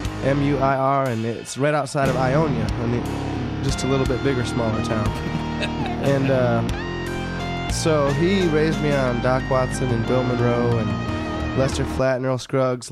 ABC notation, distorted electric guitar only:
X:1
M:4/4
L:1/8
Q:"Swing" 1/4=60
K:Eb
V:1 name="Distorted electric guitar" clef=bass
[A,,E,A,] z3 [E,,B,,E,] [_D,,A,,_D,]2 [C,,G,,C,] | [E,,B,,E,]2 [E,,B,,E,]2 [B,,F,B,] [F,,C,F,]2 [B,,F,B,] | [A,,E,A,]4 [B,,F,B,]2 [E,,B,,E,] [E,,B,,E,] |]